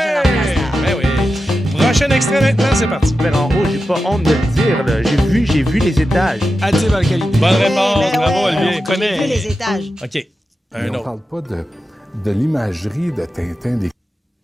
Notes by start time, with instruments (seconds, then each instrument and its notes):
0.24 fingered electric bass C2, clean electric guitar D#3 G3 A#3 C4 G4, kick, closed hi-hat, shekere
0.42 snare, closed hi-hat
0.56 clean electric guitar D#3, muted clean electric guitar stroke, kick, snare, closed hi-hat, shekere
0.73 clean electric guitar D#3 A#3 C4 G4, snare, closed hi-hat, shekere
0.87 clean electric guitar F3, muted clean electric guitar stroke, closed hi-hat, shekere
1.04 fingered electric bass C2, clean electric guitar A#3 C4 G4, muted clean electric guitar stroke, kick, closed hi-hat
1.17 clean electric guitar G3, muted clean electric guitar stroke, open hi-hat, high conga, low conga, shekere
1.35 muted clean electric guitar stroke, shekere
1.47 fingered electric bass G2, clean electric guitar F3, closed hi-hat, shekere
1.65 muted clean electric guitar stroke, closed hi-hat, high conga
1.79 fingered electric bass G2, clean electric guitar D#3 A#3 C4 G4, snare, closed hi-hat, high conga, shekere
1.96 muted clean electric guitar stroke, kick, shekere
2.09 fingered electric bass C3, clean electric guitar D#3 A#3 C4 G4, closed hi-hat, high conga, shekere
2.28 clean electric guitar G3, closed hi-hat
2.40 fingered electric bass A2, muted clean electric guitar stroke, closed hi-hat, high conga, low conga, shekere
2.58 muted clean electric guitar stroke, snare, shekere
2.71 fingered electric bass F2, clean electric guitar D#3 G3 A#3 C4 G4, kick, closed hi-hat, shekere
3.02 fingered electric bass A#1, clean electric guitar D#3, muted clean electric guitar stroke, kick, closed hi-hat, shekere
3.19 clean electric guitar D#3 A#3 G4, muted clean electric guitar stroke, closed hi-hat, shekere
3.33 fingered electric bass C3, clean electric guitar F3, muted clean electric guitar stroke, closed hi-hat, shekere
3.50 clean electric guitar D#3 A#3 C4, muted clean electric guitar stroke, kick, closed hi-hat, high conga
3.64 clean electric guitar G3, muted clean electric guitar stroke, open hi-hat, high conga, low conga, shekere
3.81 muted clean electric guitar stroke, closed hi-hat, shekere
3.95 clean electric guitar F3, closed hi-hat, shekere
4.12 fingered electric bass D#2, muted clean electric guitar stroke, closed hi-hat, high conga
4.25 clean electric guitar D#3 A#3 C4 G4, snare, closed hi-hat, high conga, shekere
4.42 fingered electric bass A#1, muted clean electric guitar stroke, kick, shekere
4.56 fingered electric bass C3, clean electric guitar D#3 A#3 C4 G4, closed hi-hat, high conga, shekere
4.75 clean electric guitar G3
4.87 fingered electric bass C2, muted clean electric guitar stroke, closed hi-hat, high conga, low conga, shekere
5.04 muted clean electric guitar stroke, snare, closed hi-hat, shekere
5.18 fingered electric bass C2, clean electric guitar G3, kick, closed hi-hat, shekere
5.35 closed hi-hat, high conga
5.49 clean electric guitar D#3, kick, snare, closed hi-hat, shekere
5.66 clean electric guitar D#3, closed hi-hat, low conga, shekere
5.79 clean electric guitar F3, closed hi-hat, shekere
5.97 fingered electric bass C2, kick, closed hi-hat
6.10 clean electric guitar G3, open hi-hat, high conga, low conga, shekere
6.27 shekere
6.41 fingered electric bass G2, clean electric guitar F3, closed hi-hat, shekere
6.59 closed hi-hat
6.71 fingered electric bass G2, clean electric guitar D#3, snare, closed hi-hat, high conga, shekere
6.88 kick, shekere
7.02 fingered electric bass C3, snare, closed hi-hat, high conga, shekere
7.20 clean electric guitar G3, closed hi-hat
7.33 fingered electric bass A2, closed hi-hat, high conga, low conga, shekere
7.51 snare, shekere
7.65 clean electric guitar G3, shekere
7.95 clean electric guitar D#3, shekere
8.13 clean electric guitar D#3, shekere
8.26 clean electric guitar F3, shekere
8.57 clean electric guitar G3, shekere
8.74 shekere
8.87 clean electric guitar F3, shekere
9.18 clean electric guitar D#3, shekere
9.35 shekere
9.49 shekere
9.67 clean electric guitar G3
9.81 shekere
9.97 shekere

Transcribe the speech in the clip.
j'ai leur place, là. Ben oui. Prochain extrait maintenant, c'est parti. Vers en haut, j'ai pas honte de le dire. là. J'ai vu, j'ai vu les étages. Adib Al-Khalidi. Bonne Oui, réponse. ben Bravo, ouais. Olivier. J'ai vu les étages. OK. Un Mais on autre. parle pas de, de l'imagerie de Tintin des